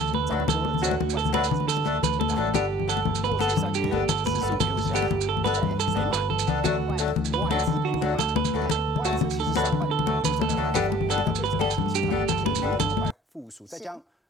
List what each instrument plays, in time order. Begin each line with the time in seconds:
Already playing: fingered electric bass D2, clean electric guitar A4
0.07 maracas
0.14 clean electric guitar B4, high conga
0.30 fingered electric bass D2, steel-string acoustic guitar F#3 A3 D4, muted steel-string acoustic guitar stroke
0.40 high conga
0.48 fingered electric bass D2, clean electric guitar A4, muted conga, low conga, maracas
0.65 high conga, low conga
0.74 low conga
0.82 steel-string acoustic guitar F#3 A3 D4 A4, clean electric guitar F#4, maracas
0.91 muted conga
1.01 fingered electric bass D2, high conga, low conga
1.10 maracas
1.17 clean electric guitar A4, maracas
1.25 high conga, low conga
1.33 steel-string acoustic guitar F#3 A3 D4 A4, clean electric guitar B4, muted conga
1.44 maracas
1.51 fingered electric bass D3, low conga
1.60 high conga
1.68 clean electric guitar A4, maracas
1.77 muted conga
1.85 fingered electric bass D2, steel-string acoustic guitar A3 D4 A4, muted steel-string acoustic guitar stroke, high conga
1.94 low conga
2.03 fingered electric bass D2, clean electric guitar B4, low conga, maracas
2.13 maracas
2.20 clean electric guitar A4, muted conga, high conga
2.28 low conga, maracas
2.36 fingered electric bass A1, steel-string acoustic guitar F#3 A3 D4 A4
2.47 high conga
2.54 fingered electric bass G1, steel-string acoustic guitar B3 D4 A4, clean electric guitar G4, muted conga, low conga, maracas
2.71 low conga
2.80 low conga
2.88 steel-string acoustic guitar B3 D4 A4, clean electric guitar A4, maracas
2.97 muted conga
3.05 fingered electric bass G1, high conga, low conga
3.15 maracas
3.24 clean electric guitar B4, maracas
3.32 high conga, low conga
3.39 steel-string acoustic guitar B3 A4, clean electric guitar A4, muted conga
3.49 maracas
3.57 fingered electric bass G2, low conga
3.66 high conga
3.74 clean electric guitar G4, maracas
3.84 muted conga, low conga
3.91 fingered electric bass G1, steel-string acoustic guitar B3 D4 A4, high conga
4.01 low conga
4.09 fingered electric bass G1, clean electric guitar A4, low conga, maracas
4.17 maracas
4.26 clean electric guitar B4, muted conga, high conga
4.35 maracas
4.41 fingered electric bass G1, steel-string acoustic guitar B3 A4, muted steel-string acoustic guitar stroke
4.52 high conga
4.60 fingered electric bass G1, clean electric guitar A4, muted conga, low conga, maracas
4.77 high conga, low conga, maracas
4.85 low conga, maracas
4.93 steel-string acoustic guitar B3 D4 A4, clean electric guitar G4, maracas
5.02 muted conga
5.11 fingered electric bass G1, high conga, low conga
5.21 maracas
5.29 clean electric guitar A4
5.37 high conga, low conga
5.44 steel-string acoustic guitar B3 D4 A4, clean electric guitar B4, muted conga, maracas
5.54 maracas
5.62 fingered electric bass G2, low conga
5.71 high conga
5.79 clean electric guitar A4, low conga, maracas
5.88 muted conga, low conga
5.94 fingered electric bass G1, steel-string acoustic guitar B3 D4, muted steel-string acoustic guitar stroke, high conga
6.13 fingered electric bass G1, clean electric guitar B4, high conga, maracas
6.30 clean electric guitar A4, low conga
6.39 maracas
6.47 fingered electric bass C#2, steel-string acoustic guitar B3 D4 A4, low conga, maracas
6.64 fingered electric bass D2, steel-string acoustic guitar F#3 A3 D4 A4, clean electric guitar F#4, muted conga, low conga, maracas
6.82 low conga
6.90 low conga
6.98 steel-string acoustic guitar F#3 A3 D4 A4, maracas
7.08 muted conga
7.16 fingered electric bass D2, high conga, low conga
7.25 maracas
7.33 clean electric guitar B4, maracas
7.42 high conga, low conga
7.51 steel-string acoustic guitar F#3 A3 D4 A4, clean electric guitar A4, muted conga
7.59 maracas
7.67 fingered electric bass D3, low conga
7.77 high conga
7.85 clean electric guitar F#4
7.94 muted conga, low conga
8.01 fingered electric bass D2, steel-string acoustic guitar F#3 A3 D4 A4, high conga
8.10 low conga
8.19 fingered electric bass D2, clean electric guitar A4, low conga, maracas
8.28 maracas
8.36 clean electric guitar B4, muted conga, high conga
8.45 low conga, maracas
8.54 fingered electric bass D2, steel-string acoustic guitar F#3 A3 D4 A4
8.62 high conga
8.70 fingered electric bass D2, clean electric guitar A4, muted conga, low conga, maracas
8.88 low conga
8.96 low conga
9.04 steel-string acoustic guitar F#3 A3 A4, clean electric guitar F#4, maracas
9.13 muted conga
9.21 fingered electric bass D2, high conga, low conga
9.30 maracas
9.39 clean electric guitar A4, maracas
9.47 high conga, low conga
9.55 steel-string acoustic guitar F#3 A3 D4 A4, clean electric guitar B4, muted conga
9.65 maracas
9.72 fingered electric bass D3, low conga
9.82 high conga
9.91 clean electric guitar A4
9.99 muted conga, low conga
10.06 fingered electric bass D2, steel-string acoustic guitar F#3 A3 A4, high conga
10.16 low conga
10.23 fingered electric bass D2, clean electric guitar B4, low conga, maracas
10.33 maracas
10.41 clean electric guitar A4, muted conga, high conga
10.49 low conga, maracas
10.57 fingered electric bass D2, steel-string acoustic guitar F#3 A3 D4 A4
10.74 fingered electric bass G1, steel-string acoustic guitar G3 B3 D4 A4, clean electric guitar G4, muted conga, low conga, maracas
10.92 high conga, low conga
11.01 low conga
11.09 steel-string acoustic guitar G3 B3 D4 A4, clean electric guitar A4, maracas
11.18 muted conga
11.27 fingered electric bass G1, high conga, low conga
11.35 maracas
11.44 clean electric guitar B4, maracas
11.53 high conga, low conga
11.59 steel-string acoustic guitar G3 B3 A4, clean electric guitar A4, muted steel-string acoustic guitar stroke, muted conga
11.71 maracas
11.78 fingered electric bass G2, low conga
11.86 high conga
11.95 clean electric guitar G4, maracas
12.03 muted conga, low conga
12.10 fingered electric bass G1, steel-string acoustic guitar G3 B3 D4 A4, high conga
12.20 low conga
12.28 fingered electric bass G1, clean electric guitar A4, low conga, maracas
12.38 maracas
12.46 clean electric guitar B4, muted conga, high conga
12.55 low conga, maracas
12.62 fingered electric bass G1, steel-string acoustic guitar G3 B3 D4 A4
12.73 high conga
12.80 fingered electric bass G1, clean electric guitar A4, muted conga, low conga, maracas
12.90 maracas
12.97 high conga
13.05 low conga, maracas